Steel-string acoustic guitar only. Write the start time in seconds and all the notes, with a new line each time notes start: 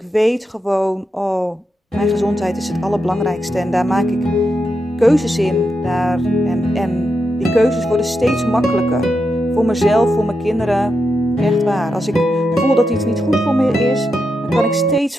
1.92 E2 E3 G#3 B3 G#4
2.31 B3
2.70 E3
3.10 G#4
3.48 B2
3.88 G#3
4.24 E2 G#4
4.65 B3
5.06 E3
5.45 G#4
5.84 B2
6.24 G#3
6.63 E2 B3
7.42 E3
7.84 G#4
8.22 B2 B3
9.00 E2 B3
9.81 E3
10.20 B3
10.59 B2 B3
11.37 C#3 E3 G#3 D#4 E4
12.13 E3
12.52 E4
12.92 G#2 D#4
13.68 C#3
14.48 E3
14.88 E4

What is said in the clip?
weet gewoon, oh, mijn gezondheid is het allerbelangrijkste. En daar maak ik keuzes in. Daar, en, en die keuzes worden steeds makkelijker. Voor mezelf, voor mijn kinderen. Echt waar. Als ik voel dat iets niet goed voor me is, dan kan ik steeds